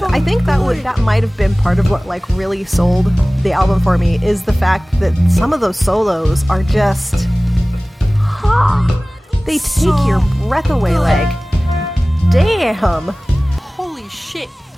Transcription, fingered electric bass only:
0.09 A#1
0.98 G#1
1.42 G#1
1.65 A#1
2.74 A#1
3.19 C2
3.62 A#1
4.50 D#2
4.94 D#2
5.17 F2
6.26 C#2
6.70 C2
7.14 A#1
8.02 G#1
8.45 G#1
8.69 A#1
9.77 A#1
10.22 C2
10.65 A#1
11.54 D#2
11.97 D#2
12.21 F2
13.30 C#2

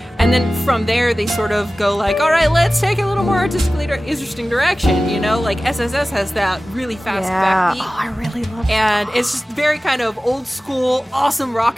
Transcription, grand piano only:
Already playing: F3 F#3 A#3 C#4 C#5 F#5 G#5
0.19 G#3 B3 D#4 G#4 F5
0.23 F4
1.30 F5
2.08 G#4 D5
3.17 G#3 A#3
3.25 D4 F4
4.83 D#2 D#3 F3 F#3 C#4 F#5

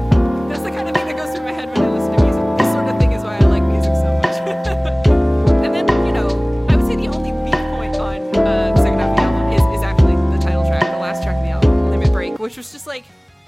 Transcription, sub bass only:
Already playing: A#1
3.41 D2
4.64 C2
5.06 D2
5.88 A#1
6.70 D#1
8.34 E1
8.76 G1
9.16 A1
9.99 D2
11.22 C2
11.64 D2

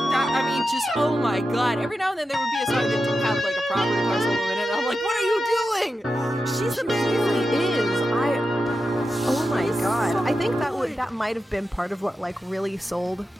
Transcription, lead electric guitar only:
Already playing: C#6
0.28 A#5
2.34 A#5
2.55 G#5
2.71 C#5
3.77 A#4
4.13 A#4
6.90 A#4

